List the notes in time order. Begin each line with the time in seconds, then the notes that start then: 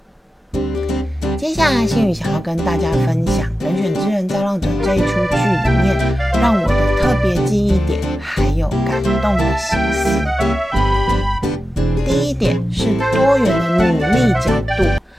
0.53 D2 D3 G3 C4 D4 G4
0.75 C4 D4 G4
0.88 D3 G3 C4 D4 G4
1.22 D3 G3 C4 D4 G4
1.55 A1 D3 G3 C4 D4 G4
1.77 C4 D4 G4
1.90 D3 G3 C4 D4 G4
2.24 D3 G3 C4 D4 G4
2.57 D2 D3 G3 C4 D4 G4
2.79 C4 D4 G4
2.92 B1 D3 G3 C4 D4 G4
3.26 A1 D3 G3 C4 D4 G4
3.60 D3 G3 C4 D4 G4
3.82 C4 D4 G4
3.95 D3 G3 C4 D4 G4
4.29 D3 G3 C4 D4 G4
4.62 G1 D3 F3 B3 D4 G4
4.78 F4 A#4
4.83 B3 D4 G4 B4
4.96 A1 D3 F3 B3 D4 G4 B4
5.01 D5
5.30 B1 D3 F3 B3 D4 G4 F5 A5
5.64 C2 C3 G3 A#3 E4 G4 E5 G5
5.86 A#3 E4 G4
5.99 C3 G3 A#3 E4 G4 E5 G5
6.19 D5 F5
6.32 C3 G3 A#3 E4 G4 C5 E5
6.65 G1 D3 F3 B3 D4 G4 B4
6.69 D5
6.87 B3 D4 G4
7.00 B1 D3 F3 B3 D4 G4
7.35 C2 D3 F3 B3 D4 G4
7.69 D2 D3 F3 C4 D4 A4
7.90 C4 D4 A4
8.02 D3 F3 C4 D4 A4
8.36 G1 D3 F3 B3 D4 G4
8.71 C2 C3 G3 A#3 E4 G4
8.90 A#3 E4 G4 A4 C5
9.04 C3 G3 A#3 E4 G4 C5 E5
9.36 C3 G3 A#3 E4 G4 E5 A5
9.69 C#2 C#3 E3 G3 E4 E5 G5
9.73 A#3 C#4 G4
9.94 A#3 C#4 G4
10.04 C#3 E3 G3 A#3 C#4 E4 G4 E5 G5
10.25 D#5 F#5
10.38 C#3 E3 G3 A#3 C#4 E4 G4 C#5 E5
10.72 G1 G5 B5
10.76 D3 F3 B3 D4 G4
10.94 B3 D4 G4
11.09 G1 D3 F3 B3 D4 G4
11.42 F1 D3 F3 B3 D4 G4
11.76 E1 E3 C4 D4 G#4 C5
11.97 C4 D4 G#4
12.10 C2 E3 C4 D4 G#4 C5
12.43 A#1 E3 C4 D4 G#4 C5
12.77 A1 E3 G3 C4 E4 A4
12.99 C4 E4 A4 C5
13.12 E3 G3 C4 E4 A4
13.45 E3 G3 C4 E4 A4 C5 E5
13.78 D2 D3 A3 C4 F#4 A4 F#5 A5
13.99 C4 F#4 A4 D5 F#5
14.12 B1 D3 A3 C4 F#4 A4
14.34 C5 E5
14.46 A1 D3 A3 C4 F#4 A4 D5
14.68 D5 G5
14.80 G1 D3 F3 B3 D4 G4